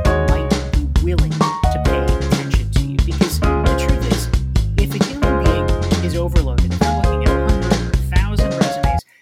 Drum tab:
HH |x-x-x-x-x-x-x-x-|x-x-x-x-x-x-x-x-|x-x-x-x-x-x-x-x-|x-x-x-x-x-x-x-x-|
SD |----o------oo---|---oo------oo---|---oo------oo---|---oo------oo---|
BD |o-o---o-o-o---o-|o-o---o-o-o---o-|o-o---o-o-o---o-|o-o-----o-o---o-|

HH |x-x-x-x-x-x-x-x-|
SD |---oo------oo---|
BD |o-o---o-o-o---o-|